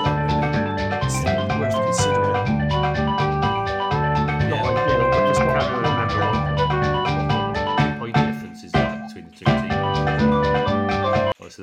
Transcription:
Already playing: A4
0.03 D2 D3 F#3 D4 F#4, kick, cross-stick, muted conga, low agogo, shekere
0.17 D5
0.29 F#4 A5, closed hi-hat, muted conga, high conga, low conga, shekere
0.42 F#5, cross-stick, low agogo, shekere
0.53 G2 F#4 D5, kick, high conga, shekere
0.66 A5
0.77 F#3 D5, closed hi-hat, shekere
0.90 D5, cross-stick, low agogo, shekere
1.01 C2 C3 C4 C6, kick, muted conga, shekere
1.14 G5
1.26 G2 G4 E5, cross-stick, closed hi-hat, low conga, low agogo, shekere
1.38 C6, high conga, shekere
1.49 G#1 B2 G5, kick, cross-stick, high conga, low agogo, shekere
1.62 E5, high conga
1.74 A2 C5 C6, closed hi-hat, low conga
1.86 low conga, shekere
1.97 G1 G2 G3 B3 D4 B4 B5, kick, cross-stick, muted conga, low agogo, shekere
2.12 G5
2.23 D4, muted clean electric guitar stroke, closed hi-hat, muted conga
2.34 muted clean electric guitar stroke, cross-stick, low agogo
2.46 D2 D4 G5, kick, high conga, shekere
2.60 D5
2.70 G3 F#4 B5, closed hi-hat, shekere
2.83 G5, cross-stick, low agogo, shekere
2.95 D4 G4 D5, kick, muted conga, high conga, shekere
3.07 B5
3.18 D2 D4 G4 G5, cross-stick, closed hi-hat, low agogo, shekere
3.31 shekere
3.42 A1 B5, muted nylon-string guitar stroke, kick, cross-stick, muted conga, high conga, low agogo, shekere
3.55 G5
3.67 B3 D5, closed hi-hat, shekere
3.80 B5, shekere
3.91 D2 D3 F#3 D4 F#4 A4, kick, cross-stick, muted conga, low agogo, shekere
4.04 D5
4.15 F#4 A5, closed hi-hat, muted conga, high conga, shekere
4.28 F#5, cross-stick, low agogo
4.40 A1 F#4 D5, kick, high conga, shekere
4.53 A5
4.63 F#3 C5 F#5, closed hi-hat, shekere
4.76 D5, cross-stick, low agogo, shekere
4.87 C2 C3 G3 C4 E4 C6, muted nylon-string guitar stroke, kick, muted conga, shekere
5.01 G5
5.12 G2 G4 E5, cross-stick, closed hi-hat, low conga, low agogo, shekere
5.25 C6, shekere
5.36 C2 E4 G5, kick, cross-stick, muted conga, high conga, low agogo, shekere
5.49 E5
5.60 G3 D5 C6, closed hi-hat, shekere
5.74 shekere
5.84 G1 G2 B3 B5, kick, cross-stick, muted conga, low agogo, shekere
5.98 G5
6.09 B4 D5, closed hi-hat, muted conga, shekere
6.21 B5, cross-stick, low agogo
6.33 D2 D4 G5, kick, high conga, shekere
6.46 D5
6.57 G3 B4 B5, closed hi-hat, shekere
6.70 F#4 G5, cross-stick, low agogo, shekere
6.82 D4 D5, kick, muted conga, high conga, shekere
6.94 B5
7.05 D2 D4 G4 G5, cross-stick, closed hi-hat, low agogo, shekere
7.19 shekere
7.29 A1 D3 D4 B5, kick, cross-stick, muted conga, high conga, low agogo, shekere
7.54 B3 A4 D5, closed hi-hat, shekere
7.67 B5, shekere
7.77 D2 F#3 A3 D4 A4 D5 F#5 A5, kick, snare, high conga, low agogo, shekere
8.14 D2 F#3 A3 D4 A4 D5 F#5 A5, kick, snare, high conga, low agogo, shekere
8.74 C2 G3 C4 E4 G4 E5 G5 C6, kick, snare, high conga, low agogo, shekere
9.46 C2 G3 C4 E4 G4 E5 G5 C6, kick, snare, high conga, low agogo, shekere
9.70 G1 G2 B3 G4 D5, kick, cross-stick, muted conga, low agogo, shekere
9.83 B5
9.94 D2 D4, closed hi-hat, muted conga, shekere
10.07 D5, cross-stick, low agogo
10.18 B3 D4 B4, kick, high conga, shekere
10.32 D6
10.43 G4 D5, closed hi-hat, shekere
10.54 B5, cross-stick, low agogo, shekere
10.66 G2 D4 G4 D5 D6, kick, muted conga, high conga, shekere
10.89 G5, cross-stick, closed hi-hat, low agogo, shekere
11.03 E4 C5 D6, shekere
11.13 D4 D5, kick, cross-stick, high conga, low agogo, shekere
11.27 B5

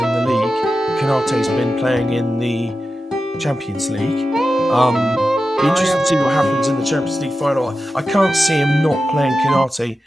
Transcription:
Already playing: E3 C#4 E4 G4
0.04 E5
0.25 A2 C5
0.45 A4
0.63 G4 A4
0.88 E3
1.26 C#4
1.46 A2 C#4 E4 G4
1.87 E4
2.08 E3
2.69 A2
3.11 G4
3.34 E3
3.75 C#4
3.97 A2 C#4 E4 G4
4.35 E4 C5
4.59 E3
4.81 A#4
4.96 E5
5.17 A2 C5
5.37 A4
5.58 G4 G#4 A#4 C#5
5.80 E3
6.20 C#4
6.42 A2 C#4 E4 G4
6.82 E4
7.03 E3
7.66 A2
8.06 G4
8.22 G5
8.29 E3
8.69 C#4
8.91 D3 C4 A4
9.28 A4 A5
9.48 C6
9.53 F#3

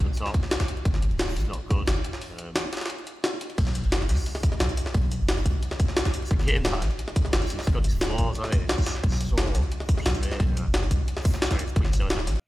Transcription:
0.00 D2, kick, closed hi-hat
0.17 closed hi-hat
0.26 snare
0.34 kick, closed hi-hat
0.43 snare
0.51 snare, closed hi-hat
0.60 kick, snare, closed hi-hat
0.68 closed hi-hat
0.77 closed hi-hat
0.85 G1, kick, closed hi-hat
0.94 snare
1.02 closed hi-hat
1.11 D1, closed hi-hat
1.19 snare, closed hi-hat
1.28 snare
1.36 A#1, closed hi-hat
1.45 closed hi-hat
1.53 closed hi-hat
1.70 kick, closed hi-hat
1.87 G1, snare, closed hi-hat
1.96 closed hi-hat
2.04 closed hi-hat
2.13 snare
2.21 closed hi-hat, open hi-hat
2.38 closed hi-hat
2.56 snare, closed hi-hat
2.73 snare, closed hi-hat
2.77 snare, closed hi-hat
2.81 snare, closed hi-hat
2.86 snare, closed hi-hat
2.90 closed hi-hat
2.98 closed hi-hat
3.07 closed hi-hat
3.24 snare, closed hi-hat
3.41 closed hi-hat
3.50 closed hi-hat
3.58 B1, kick, closed hi-hat, crash
3.67 snare
3.75 closed hi-hat, tambourine
3.84 F#1, closed hi-hat
3.92 snare, closed hi-hat
4.01 snare
4.09 D2, snare, closed hi-hat, tambourine
4.18 closed hi-hat
4.26 closed hi-hat
4.35 snare
4.43 kick, closed hi-hat, tambourine
4.52 snare
4.60 B1, snare, closed hi-hat
4.69 closed hi-hat, tambourine
4.77 closed hi-hat, tambourine
4.86 snare
4.94 B1, kick, closed hi-hat, open hi-hat
5.11 closed hi-hat, tambourine
5.20 F#1
5.29 snare, closed hi-hat
5.37 snare
5.46 D2, kick, closed hi-hat, tambourine
5.63 closed hi-hat
5.71 snare
5.80 kick, closed hi-hat, tambourine
5.88 snare
5.97 snare, closed hi-hat
6.05 kick, snare, closed hi-hat, tambourine
6.14 closed hi-hat, tambourine
6.22 closed hi-hat
6.31 G1, kick, closed hi-hat
6.39 snare
6.48 closed hi-hat, tambourine
6.56 D1, closed hi-hat
6.65 snare, closed hi-hat
6.74 snare
6.82 A#1, snare, closed hi-hat, tambourine
6.91 closed hi-hat
6.99 closed hi-hat
7.08 snare
7.16 kick, closed hi-hat, tambourine
7.25 snare
7.33 G1, snare, closed hi-hat
7.42 closed hi-hat, tambourine
7.50 closed hi-hat, tambourine
7.59 snare
7.67 G1, kick, closed hi-hat, open hi-hat
7.84 closed hi-hat, tambourine
7.93 D1
8.01 snare, closed hi-hat, tambourine
8.10 snare
8.18 A#1, kick, closed hi-hat, tambourine
8.35 closed hi-hat
8.44 snare
8.52 kick, closed hi-hat, tambourine
8.69 snare, closed hi-hat
8.78 kick, tambourine
8.86 snare, closed hi-hat, tambourine
8.95 snare
9.04 B1, kick, closed hi-hat
9.12 snare
9.21 closed hi-hat, tambourine
9.29 F#1, closed hi-hat
9.38 snare, closed hi-hat
9.46 snare
9.55 D2, snare, closed hi-hat, tambourine
9.63 closed hi-hat
9.72 closed hi-hat
9.80 snare
9.89 kick, closed hi-hat, tambourine
9.97 snare
10.06 B1, snare, closed hi-hat
10.14 closed hi-hat, tambourine
10.23 closed hi-hat, tambourine
10.31 snare
10.40 B1, kick, closed hi-hat, open hi-hat
10.57 closed hi-hat, tambourine
10.66 F#1
10.74 snare, closed hi-hat
10.83 snare
10.91 D2, kick, closed hi-hat, tambourine
11.08 closed hi-hat
11.17 snare
11.25 kick, closed hi-hat, tambourine
11.34 snare
11.42 snare, closed hi-hat
11.51 kick, snare, closed hi-hat, tambourine
11.59 closed hi-hat, tambourine
11.68 closed hi-hat
11.76 G1, kick, closed hi-hat
11.85 snare
11.93 closed hi-hat, tambourine
12.02 D1, closed hi-hat
12.10 snare, closed hi-hat
12.19 snare
12.27 A#1, snare, closed hi-hat, tambourine
12.36 closed hi-hat

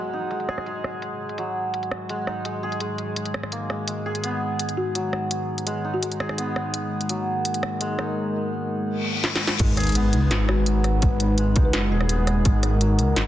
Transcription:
Already playing: F#3 G#3 B3 D#4 G#4 B4, downlifter
0.13 D#4
0.31 G#3, closed hi-hat
0.40 closed hi-hat
0.49 G#4, cross-stick
0.58 cross-stick
0.66 G#3, closed hi-hat
0.84 cross-stick
1.02 F#4, closed hi-hat
1.29 closed hi-hat
1.38 F#3, closed hi-hat
1.74 closed hi-hat
1.83 closed hi-hat
1.91 cross-stick
2.09 G#3, closed hi-hat
2.27 D#4, cross-stick
2.45 G#3, closed hi-hat
2.63 G#4
2.72 closed hi-hat
2.80 G#3, closed hi-hat
2.98 closed hi-hat
3.16 closed hi-hat
3.26 closed hi-hat
3.34 cross-stick
3.43 cross-stick
3.52 A#3, closed hi-hat
3.70 G#3, cross-stick
3.88 G#3 B4, closed hi-hat
4.06 G#4
4.15 closed hi-hat
4.24 B3, closed hi-hat
4.59 closed hi-hat
4.69 closed hi-hat
4.77 F#4
4.95 F#3, closed hi-hat
5.13 cross-stick
5.31 closed hi-hat
5.58 closed hi-hat
5.67 G#3, closed hi-hat
5.84 D#4
5.94 F#4
6.03 G#3, closed hi-hat
6.12 closed hi-hat
6.20 G#4, cross-stick
6.29 cross-stick
6.38 B3, closed hi-hat
6.56 cross-stick
6.74 A#4, closed hi-hat
7.01 closed hi-hat
7.09 F#3, closed hi-hat
7.45 closed hi-hat
7.54 closed hi-hat
7.63 cross-stick
7.81 G#3, closed hi-hat
7.99 D#4, cross-stick
8.88 reverse cymbal
9.24 snare
9.36 snare
9.47 snare
9.59 G#1 G#3 D#4 B4, kick, closed hi-hat, crash, sub drop
9.77 G#4, cross-stick, closed hi-hat
9.80 closed hi-hat
9.84 closed hi-hat
9.87 closed hi-hat
9.89 closed hi-hat
9.92 closed hi-hat
9.95 B3, closed hi-hat
10.13 C#2, closed hi-hat
10.31 G#1, snare, closed hi-hat
10.49 F#4, cross-stick
10.66 F#3, closed hi-hat
10.84 cross-stick, closed hi-hat
11.02 kick, closed hi-hat
11.20 closed hi-hat
11.38 G#3, closed hi-hat
11.56 C#2 D#4, kick, closed hi-hat
11.65 B4
11.73 F#1 G#3, snare, closed hi-hat
11.92 D#1 G#4
12.01 cross-stick
12.09 B3, closed hi-hat
12.27 cross-stick, closed hi-hat
12.45 G#1 A#4, kick, closed hi-hat
12.63 cross-stick, closed hi-hat
12.81 F#3, closed hi-hat
12.99 C#2, closed hi-hat
13.16 G#1, snare, closed hi-hat

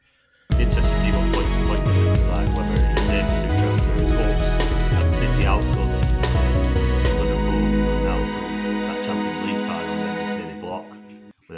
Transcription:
0.50 F#1 F#3 A#3 E4 F#4 G#4 A#4 D#5 E5 A#5, kick, closed hi-hat, ride
0.54 D#5
0.72 kick, closed hi-hat
0.83 F#1 F#3 E4 G#4 D#5 E5 A#5, closed hi-hat
0.88 closed hi-hat
0.93 closed hi-hat
1.04 closed hi-hat
1.13 F#1 F#3 E4 G#4 D#5 E5 A#5, closed hi-hat, open hi-hat
1.20 closed hi-hat
1.34 snare, closed hi-hat
1.45 F#1 F#3 E4 G#4 D#5 C#6
1.54 closed hi-hat
1.65 F#1 F#3 E4 G#4 D#5 A#5, closed hi-hat
1.70 closed hi-hat
1.74 D#5, closed hi-hat
1.86 F#2 F#3 E4 G#4 D#5 C#6
1.94 F#3 E4 G#4 A#4 D#5, closed hi-hat
2.06 D#5
2.13 G#1 G#3 D#4 F#4 B4 F#5 A#5, kick, closed hi-hat, ride
2.17 B4
2.36 closed hi-hat
2.47 G#1 G#3 D#4 B4 F#5 G#5 A#5, kick, closed hi-hat
2.51 closed hi-hat
2.56 closed hi-hat
2.67 closed hi-hat
2.76 G#1 G#3 D#4 B4 F#5 G#5 A#5, kick, closed hi-hat, open hi-hat
2.83 closed hi-hat
2.97 snare, closed hi-hat
3.08 G#1 G#3 D#4 B4 E5 F#5 B5
3.17 closed hi-hat
3.29 G#1 G#3 D#4 B4 E5 F#5 A#5, closed hi-hat
3.33 closed hi-hat
3.38 closed hi-hat
3.49 G#2 G#3 D#4 B4 F#5 B5
3.57 G#3 D#4 F#4 B4, closed hi-hat
3.76 E1 E3 D#4 E4 F#4 G#4 D#5 F#5 G#5, kick, closed hi-hat, ride
3.99 kick, closed hi-hat
4.10 E1 E3 E4 D#5 F#5 G#5, closed hi-hat
4.15 closed hi-hat
4.19 closed hi-hat
4.31 closed hi-hat
4.40 E1 E3 E4 D#5 F#5 G#5, closed hi-hat, open hi-hat
4.46 closed hi-hat
4.60 snare, closed hi-hat
4.71 E1 E3 E4 D#5 F#5 B5
4.80 closed hi-hat
4.92 E2 E3 E4 D#5 F#5 G#5, closed hi-hat
4.96 closed hi-hat
5.01 C#5, closed hi-hat
5.12 E1 B3 F#4 C#5 D#5 B5
5.20 B2 B3 D#4 A#4, closed hi-hat
5.33 D#5
5.40 B1 B2 B3 D#4 F#4 C#5 D#5 A#5, kick, closed hi-hat, ride
5.44 A#4
5.62 closed hi-hat
5.73 B1 B3 F#4 C#5 D#5 F#5 A#5, kick, closed hi-hat
5.78 closed hi-hat
5.83 closed hi-hat
5.94 closed hi-hat
6.03 B1 B3 F#4 C#5 D#5 F#5 A#5, kick, closed hi-hat, open hi-hat
6.10 closed hi-hat
6.23 snare, closed hi-hat
6.35 B1 B3 F#4 C#5 D#5 E5 B5
6.44 closed hi-hat
6.55 B1 B3 F#4 C#5 D#5 B5, closed hi-hat
6.60 closed hi-hat
6.64 closed hi-hat
6.75 B1 B3 F#4 A#4 C#5 D#5 B5
6.85 closed hi-hat
7.02 G#1 G#3 D#4 F#4 B4 F#5 A#5, snare
7.08 B4

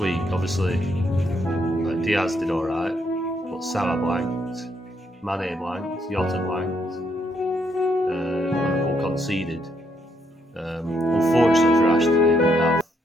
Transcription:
Already playing: F#1 F#2 A#3 F#4
0.07 F#2
0.14 F#2
0.20 F#2 G#3
0.30 F#2
0.37 F#2
0.45 F#2
0.53 F#2
0.61 F#2 F#3 A#3
0.69 F#2
0.76 F#2
0.84 F#2
0.92 F#2
1.00 F#2 F3 C#4
1.08 F#2
1.16 F#2
1.24 F#2 F4
1.32 F#2
1.44 E2 E3 B3 E4 E5 G#5
2.63 E4
3.04 E4
3.43 B3
3.81 B1 F#3 B3 D#5 F#5
5.38 B3
5.78 D#4
5.96 G#4
6.17 F#2 F#3 A#3 F#4 C#5 F#5
7.34 F#4
7.74 F#4
8.12 C#4
8.51 C#2 C#3 F3 G#3 C#5 G#5
10.83 E2 E3 G#3 E4 B4 G#5
12.01 G#4
12.39 E3 G#3 B4 G#5
12.77 A#2

